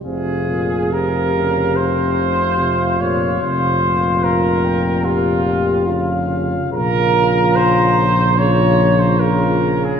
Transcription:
<<
  \new Staff \with { instrumentName = "Cornet" } { \time 4/4 \key bes \dorian \tempo 4 = 72 f''1~ | f''4 f''8 g''8 f''4 f''4 | bes''2 bes''4 bes''4 | }
  \new Staff \with { instrumentName = "Flugelhorn" } { \time 4/4 \key bes \dorian aes'4 bes'4 c''4. des''8 | c''4 bes'4 f'4.~ f'16 r16 | bes'4 c''4 des''8. c''16 bes'8. aes'16 | }
  \new Staff \with { instrumentName = "Euphonium" } { \time 4/4 \key bes \dorian f'4 g'2 f'4 | f'2 g'8 g'8 f'4 | f'2 f'4 f'4 | }
  \new Staff \with { instrumentName = "Trombone" } { \clef bass \time 4/4 \key bes \dorian c8 bes,8 c8 des8 c4 c8 bes,8 | c8 bes,2~ bes,8 des4 | des2 des4 des4 | }
  \new Staff \with { instrumentName = "Tuba" } { \clef bass \time 4/4 \key bes \dorian f,,1 | f,,1 | bes,,1 | }
>>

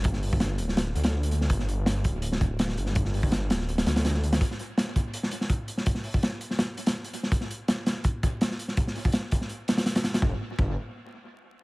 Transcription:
<<
  \new Staff \with { instrumentName = "Detuned saw bass" } { \clef bass \time 4/4 \key c \mixolydian \tempo 4 = 165 g,,4. d,,4 d,4. | g,,4. d,,2 g,,8~ | g,,4. d,,4 d,4. | r1 |
r1 | r1 | r1 | g,,8 r8 g,,8 r2 r8 | }
  \new DrumStaff \with { instrumentName = "Drums" } \drummode { \time 4/4 <hh bd>16 sn16 hho16 bd16 <hh sn>8 hh16 sn16 <hh sn>8 hh16 <hh sn>16 r16 hh16 hh16 sn16 | <hh bd>16 sn16 hh8 <hh sn>8 <hh bd>8 hh16 sn16 <hh bd>8 <hh sn>16 sn16 hh16 sn16 | <hh bd>16 sn16 hho16 bd16 <hh sn>8 <hh sn>16 sn16 hh16 <hh sn>16 <hh sn>16 <hh sn>16 <hh sn>16 sn16 hh16 <hh sn>16 | <hh bd>16 sn16 hh8 <hh sn>8 <hh bd>8 hh16 sn16 hh16 sn16 <hh bd>8 hh16 sn16 |
<hh bd>16 sn16 hho16 bd16 <hh sn>8 hh16 sn16 <hh sn>8 hh16 <hh sn>16 r16 hh16 hh16 sn16 | <hh bd>16 sn16 hh8 <hh sn>8 <hh sn>8 <hh bd>8 <hh bd>8 <hh sn>16 sn16 hh16 sn16 | <hh bd>16 sn16 hho16 bd16 <hh sn>8 <hh bd>16 sn16 hh8 <hh sn>16 <hh sn>16 <hh sn>16 <hh sn>16 <hh sn>16 <hh sn>16 | bd4 bd4 r4 r4 | }
>>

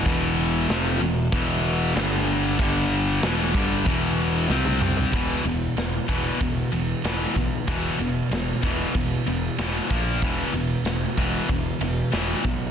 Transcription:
<<
  \new Staff \with { instrumentName = "Distorted electric guitar" } { \clef bass \time 4/4 \key e \minor \tempo 4 = 94 <e, b, e>4 <f, c f>8 <e, b,>8 <e, b, e>4 <g, d g>4 | <g, d g>4 <e, b, e>8 <g, d g>8 <e, b, e>4 <c g c'>4 | <e, b, e>8 <e, b,>8 <e, b,>8 <e, b, e>8 <e, b,>8 <e, b,>8 <e, b, e>8 <e, b,>8 | <e, b, e>8 <e, b,>8 <e, b,>8 <e, b, e>8 <e, b,>8 <e, b,>8 <e, b, e>8 <ais, eis ais>8 |
<e, b, e>8 <e, b,>8 <e, b,>8 <e, b, e>8 <e, b,>8 <e, b,>8 <e, b, e>8 <e, b,>8 | }
  \new Staff \with { instrumentName = "Distorted electric guitar" } { \clef bass \time 4/4 \key e \minor <e, b, e>4 <f, c f>8 <e, b,>8 <e, b, e>4 <g, d g>4 | <g, d g>4 <e, b, e>8 <g, d g>8 <e, b, e>4 <c g c'>4 | <e, b, e>8 <e, b,>8 <e, b,>8 <e, b, e>8 <e, b,>8 <e, b,>8 <e, b, e>8 <e, b,>8 | <e, b, e>8 <e, b,>8 <e, b,>8 <e, b, e>8 <e, b,>8 <e, b,>8 <e, b, e>8 <ais, eis ais>8 |
<e, b, e>8 <e, b,>8 <e, b,>8 <e, b, e>8 <e, b,>8 <e, b,>8 <e, b, e>8 <e, b,>8 | }
  \new Staff \with { instrumentName = "Picked electric bass" } { \clef bass \time 4/4 \key e \minor e,,4 f,,8 e,,8 e,,4 g,,4 | g,,4 e,,8 g,,8 e,,4 c,4 | e,,8 e,,8 e,,8 e,,8 e,,8 e,,8 e,,8 b,,8 | e,,8 e,,8 e,,8 e,,8 e,,8 e,,8 e,,8 ais,,8 |
e,,8 e,,8 e,,8 e,,8 e,,8 e,,8 e,,8 b,,8 | }
  \new DrumStaff \with { instrumentName = "Drums" } \drummode { \time 4/4 <hho bd>8 hho8 <hho sn>8 hho8 <hho bd>8 hho8 <hho sn>8 hho8 | <hho bd>8 hho8 <hho sn>8 <hho bd>8 <hho bd>8 hho8 sn16 tommh16 toml16 tomfh16 | <bd cymr>8 cymr8 <cymr sn>8 <bd cymr>8 <bd cymr>8 cymr8 <cymr sn>8 <bd cymr>8 | <bd cymr>8 cymr8 <cymr sn>8 <bd cymr>8 <bd cymr>8 cymr8 <cymr sn>8 <bd cymr>8 |
<bd cymr>8 cymr8 <cymr sn>8 <bd cymr>8 <bd cymr>8 cymr8 <cymr sn>8 <bd cymr>8 | }
>>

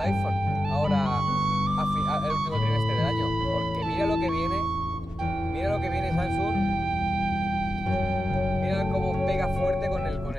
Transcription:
<<
  \new Staff \with { instrumentName = "Tin whistle" } { \time 3/4 \key e \dorian \tempo 4 = 69 g''8. a''16 b''16 cis'''8. d'''8. cis'''16 | b''4. a''8 cis'''8. r16 | g''2.~ | g''2~ g''8. r16 | }
  \new Staff \with { instrumentName = "Harp" } { \time 3/4 \key e \dorian r2. | r2. | r2. | r2 cis''8 e''8 | }
  \new Staff \with { instrumentName = "Harp" } { \clef bass \time 3/4 \key e \dorian g,8 d8 g8 b4. | a,8 e8 cis'8 e'4. | e,8 b,8 e8 g4. | fis,8 cis8 a8 cis'4. | }
>>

